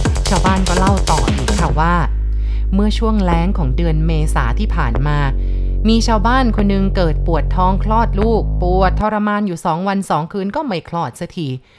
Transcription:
0.05 kick, cross-stick, closed hi-hat, ride
0.15 analog synth bass F#1, closed hi-hat
0.26 analog synth bass F#1, open hi-hat, ride
0.36 analog synth bass F#1, closed hi-hat
0.46 kick, cross-stick, snare, closed hi-hat, ride
0.56 analog synth bass F#1, closed hi-hat
0.66 analog synth bass F#1, open hi-hat, ride
0.77 analog synth bass F#1, cross-stick, closed hi-hat
0.87 kick, closed hi-hat, ride
0.97 analog synth bass F#1, closed hi-hat
1.07 analog synth bass F#1, open hi-hat, ride
1.17 analog synth bass F#1, cross-stick, closed hi-hat
1.28 kick, snare, closed hi-hat, ride
1.38 analog synth bass A#1, closed hi-hat
1.48 analog synth bass A#1, cross-stick, open hi-hat, high tom, ride
1.58 analog synth bass A#1, closed hi-hat, mid tom
1.68 analog synth bass G#1
3.32 analog synth bass G#1
4.95 analog synth bass F#1
6.58 analog synth bass F#1
8.21 analog synth bass G#1

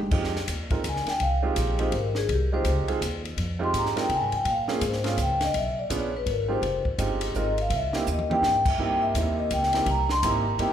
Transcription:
0.11 upright bass F2, grand piano G#3 C4 D#4 F4 G4, kick, crash
0.24 snare
0.36 snare
0.48 upright bass D#2, kick, hi-hat pedal, ride
0.70 grand piano G#3 C4 D#4 F4 A#4, kick, ride
0.84 upright bass C#2, kick, hi-hat pedal, ride
0.89 vibraphone G#5
0.96 snare
1.06 vibraphone G5, muted upright bass stroke, snare, ride
1.20 upright bass C2, vibraphone F5, kick, ride
1.43 grand piano G#3 C4 D#4 F4 G4
1.56 upright bass A#1, kick, hi-hat pedal, ride
1.79 grand piano G#3 C4 D#4 F4 G4, vibraphone C5, ride
1.92 upright bass G#1, kick, ride
1.97 vibraphone A#4
2.15 vibraphone G#4, snare
2.28 upright bass C2, kick, ride
2.33 vibraphone G4
2.52 grand piano G#3 C4 D#4 F4 G4, vibraphone C5
2.64 upright bass C#2, kick, hi-hat pedal, ride
2.87 grand piano G#3 C4 D#4 F4 G#4, muted upright bass stroke, ride
3.01 upright bass D#2, kick, hi-hat pedal, ride
3.25 ride
3.37 upright bass F2, kick, ride
3.59 grand piano G#3 C4 D#4 F4 G4
3.64 vibraphone C6
3.74 upright bass G#2, kick, hi-hat pedal, ride
3.78 vibraphone A#5
3.86 snare
3.96 grand piano G#3 C4 D#4 F4 A#4, snare, ride
4.00 vibraphone G5
4.09 upright bass C3, kick, ride
4.15 vibraphone G#5
4.21 upright bass G#2
4.32 upright bass F2, vibraphone G5, ride
4.45 upright bass A#2, kick, ride
4.51 vibraphone F5
4.68 grand piano A#3 C4 C#4 F4 G#4, vibraphone G#4, snare
4.81 upright bass G#2, kick, hi-hat pedal, ride
4.87 vibraphone C5
4.93 snare
5.04 grand piano A#3 C4 C#4 F4 G#4, vibraphone F5, snare, ride
5.17 upright bass C#2, kick, hi-hat pedal, ride
5.22 vibraphone G5
5.41 vibraphone D#5, snare, ride
5.54 upright bass B1, vibraphone E5, kick, ride
5.79 vibraphone D5
5.90 upright bass A#1, grand piano B3 C#4 D4 F4 G#4, kick, hi-hat pedal, ride
5.95 vibraphone C#5
6.17 vibraphone B4
6.26 upright bass G#1, kick, ride
6.30 vibraphone A#4
6.48 grand piano G#3 C4 D#4 F4 G4, vibraphone C5
6.62 upright bass F1, kick, ride
6.85 muted upright bass stroke, kick
6.98 upright bass G1, grand piano G#3 C4 D#4 F4 G4, kick, hi-hat pedal, ride
7.21 ride
7.34 upright bass G#1, grand piano G#3 C4 D#4 F4 A#4, kick, hi-hat pedal
7.40 vibraphone D#5
7.58 vibraphone F5, ride
7.70 upright bass C2, kick, ride
7.76 vibraphone E5
7.93 grand piano A#3 C4 D#4 E4 G4, muted upright bass stroke, snare
8.07 upright bass D#2, hi-hat pedal
8.12 vibraphone D#5
8.19 mid tom
8.30 grand piano A#3 C4 D#4 E4 G4, vibraphone G5, mid tom
8.42 upright bass G#2, snare
8.66 vibraphone E5, kick, crash
8.78 upright bass G2, grand piano A#3 C4 D#4 E4 G4, kick
8.83 vibraphone G5
9.02 vibraphone E5
9.14 upright bass D#2, grand piano A#3 C4 D#4 E4 G4, kick, hi-hat pedal, ride
9.39 vibraphone D#5
9.51 upright bass C#2, vibraphone G5, kick, hi-hat pedal, ride
9.63 snare
9.73 grand piano A#3 C4 D#4 E4 G4, snare, ride
9.86 upright bass C2, kick, ride
9.90 vibraphone A#5
10.09 vibraphone C6, snare
10.23 upright bass G#1, grand piano A#3 C4 D#4 E4 G4, vibraphone A#5, kick, hi-hat pedal, ride
10.58 upright bass G1, grand piano A#3 C4 D#4 E4 G4, vibraphone G5, kick, ride

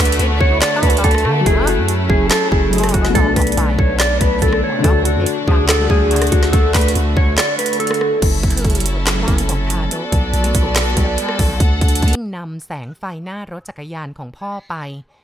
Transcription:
Already playing: felt piano D3 A3 F#4, string section D3 A3 D4 F#4, clean electric guitar B4
0.00 808-style bass D2
0.05 closed hi-hat
0.12 closed hi-hat
0.19 808-style bass D2, closed hi-hat
0.41 808-style bass D2, clean electric guitar C#5, kick
0.61 clean electric guitar D5, snare, clap, closed hi-hat
0.83 808-style bass D2, clean electric guitar B4, kick, closed hi-hat
0.90 closed hi-hat
0.97 closed hi-hat
1.04 808-style bass D2, clean electric guitar A4, kick, closed hi-hat
1.11 cross-stick, closed hi-hat
1.18 closed hi-hat
1.25 808-style bass D3, cross-stick
1.41 felt piano F#3
1.46 808-style bass F#1, string section F#3 C#4 E4, felt piano E4, clean electric guitar G#4, kick, closed hi-hat
1.52 felt piano A4
1.67 clean electric guitar F#4, closed hi-hat
1.78 808-style bass F#2
1.88 closed hi-hat
2.10 808-style bass F#1, clean electric guitar G#4, kick
2.30 clean electric guitar A4, snare, clap, closed hi-hat
2.52 808-style bass F#1, clean electric guitar G#4, kick
2.70 felt piano F#3 E4, closed hi-hat
2.76 felt piano G#4, closed hi-hat
2.84 cross-stick, closed hi-hat
2.89 closed hi-hat
2.94 808-style bass F#1, clean electric guitar F#4, kick, closed hi-hat
3.05 snare
3.10 felt piano B2
3.15 808-style bass B1, string section A3 B3 D4, felt piano A3, clean electric guitar A4, kick, closed hi-hat
3.21 felt piano D4
3.36 808-style bass B1, clean electric guitar B4, kick, closed hi-hat, open hi-hat
3.42 closed hi-hat
3.47 closed hi-hat
3.52 closed hi-hat
3.57 808-style bass B1, closed hi-hat
3.79 808-style bass B1, clean electric guitar C#5, kick
3.99 clean electric guitar D5, snare, clap, closed hi-hat
4.21 808-style bass B1, clean electric guitar B4, kick, closed hi-hat
4.42 808-style bass B1, clean electric guitar A4, kick, closed hi-hat
4.53 cross-stick
4.64 clean electric guitar C#5
4.79 felt piano D3
4.84 808-style bass D2, string section D3 A3 F#4, felt piano A3, clean electric guitar A4, kick, closed hi-hat
4.90 felt piano F#4
5.05 clean electric guitar F#4, closed hi-hat
5.16 808-style bass F#2
5.26 closed hi-hat
5.48 808-style bass D2, clean electric guitar G#4, kick
5.69 clean electric guitar A4, snare, clap, closed hi-hat
5.90 808-style bass D2, clean electric guitar G#4, kick
6.11 closed hi-hat
6.16 closed hi-hat
6.22 cross-stick, closed hi-hat
6.27 closed hi-hat
6.32 808-style bass D2, clean electric guitar F#4, kick, closed hi-hat
6.43 snare
6.53 808-style bass D2, clean electric guitar A4, kick, closed hi-hat
6.74 808-style bass D2, clean electric guitar B4, kick, snare, clap, closed hi-hat, open hi-hat
6.81 closed hi-hat
6.88 closed hi-hat
6.95 808-style bass D2, closed hi-hat
7.17 808-style bass D2, clean electric guitar C#5, kick
7.38 clean electric guitar D5, snare, clap, closed hi-hat
7.59 clean electric guitar B4, closed hi-hat
7.66 closed hi-hat
7.73 closed hi-hat
7.80 clean electric guitar A4, closed hi-hat
7.87 cross-stick, closed hi-hat
7.94 closed hi-hat
8.01 cross-stick
8.22 808-style bass F#1, string section F#3 C#4 E4 A4, kick, closed hi-hat, crash
8.43 808-style bass F#1, kick, closed hi-hat
8.50 closed hi-hat
8.57 closed hi-hat
8.65 808-style bass F#1, kick, closed hi-hat
8.70 closed hi-hat
8.75 closed hi-hat
8.80 closed hi-hat
8.86 closed hi-hat
9.07 snare, clap, closed hi-hat
9.28 808-style bass F#1, kick, closed hi-hat
9.38 closed hi-hat
9.49 closed hi-hat
9.70 closed hi-hat
9.91 string section B3 F#4 D5, closed hi-hat
10.12 808-style bass B1, kick, closed hi-hat
10.34 808-style bass B1, closed hi-hat
10.44 closed hi-hat
10.55 808-style bass B1, kick, closed hi-hat
10.76 snare, clap, closed hi-hat
10.97 808-style bass B1, kick, closed hi-hat
11.18 closed hi-hat
11.29 cross-stick
11.39 808-style bass B1, kick, open hi-hat
11.60 808-style bass D2, string section D3 D4 F#5, kick, closed hi-hat
11.81 808-style bass D2, kick, closed hi-hat
11.88 closed hi-hat
11.95 closed hi-hat
12.02 808-style bass D2, kick, closed hi-hat
12.08 closed hi-hat

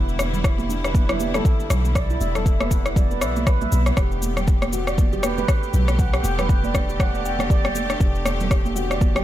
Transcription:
Already playing: 808-style bass E1, string section D3 G3 B3 E4
0.09 shaker
0.19 cross-stick, muted conga, high conga, shaker
0.33 low conga, shaker
0.44 handpan E4, kick, cross-stick, muted conga, shaker
0.58 high conga, shaker
0.69 handpan D4, muted conga, high conga, shaker
0.84 handpan B4, cross-stick, shaker
0.94 kick, high conga, shaker
1.09 handpan E4, cross-stick, muted conga, low conga, shaker
1.20 handpan G4, high conga, shaker
1.34 handpan A4, cross-stick, muted conga, high conga, low conga, shaker
1.45 kick, shaker
1.60 muted conga, shaker
1.70 808-style bass B1, cross-stick, low conga, shaker
1.85 muted conga, shaker
1.95 handpan D5, kick, cross-stick, shaker
2.10 handpan E4, shaker
2.21 808-style bass E1, handpan E5, muted conga, shaker
2.35 handpan A4, cross-stick, low conga, shaker
2.46 handpan E5, kick, shaker
2.60 handpan B4, cross-stick, high conga, shaker
2.71 handpan B3, kick, muted conga, high conga, shaker
2.86 handpan E4, cross-stick, shaker
2.96 handpan D5, kick, low conga, shaker
3.11 handpan B4, muted conga, shaker
3.21 808-style bass B1, handpan E5, cross-stick, shaker
3.36 muted conga, high conga, shaker
3.47 handpan B4, kick, cross-stick, shaker
3.61 handpan E5, muted conga, high conga, low conga, shaker
3.72 808-style bass B1, high conga, shaker
3.86 handpan B3, cross-stick, muted conga, shaker
3.97 808-style bass E1, string section D3 A3 G4, handpan G4, kick, cross-stick, shaker
4.12 shaker
4.22 muted conga, high conga, shaker
4.37 cross-stick, low conga, shaker
4.48 kick, muted conga, shaker
4.62 cross-stick, high conga, shaker
4.72 handpan F#4, muted conga, high conga, shaker
4.87 handpan D5, cross-stick, shaker
4.98 kick, high conga, shaker
5.13 handpan G4, muted conga, low conga, shaker
5.23 handpan B4, cross-stick, high conga, shaker
5.38 handpan B4, muted conga, high conga, low conga, shaker
5.48 kick, cross-stick, shaker
5.63 muted conga, shaker
5.73 808-style bass B1, low conga, shaker
5.88 cross-stick, muted conga, shaker
5.99 handpan F#5, kick, shaker
6.14 handpan G4, cross-stick, shaker
6.23 808-style bass E1, handpan G5, muted conga, shaker
6.38 handpan B4, cross-stick, low conga, shaker
6.49 handpan G5, kick, muted conga, shaker
6.64 handpan D5, high conga, shaker
6.74 handpan D4, kick, cross-stick, muted conga, high conga, shaker
6.89 handpan G4, shaker
6.99 handpan F#5, kick, cross-stick, low conga, shaker
7.14 handpan D5, muted conga, shaker
7.25 handpan G5, shaker
7.39 cross-stick, muted conga, high conga, shaker
7.50 handpan D5, kick, shaker
7.65 handpan G5, cross-stick, muted conga, high conga, low conga, shaker
7.75 high conga, shaker
7.90 handpan D4, cross-stick, muted conga, shaker
8.00 808-style bass E1, handpan G4, kick, shaker
8.15 shaker
8.25 cross-stick, muted conga, high conga, shaker
8.40 low conga, shaker
8.50 handpan G4, kick, cross-stick, shaker
8.65 high conga, shaker
8.76 handpan F#4, muted conga, high conga, shaker
8.90 handpan D5, cross-stick, shaker
9.01 kick, high conga, shaker
9.15 handpan G4, cross-stick, muted conga, low conga, shaker

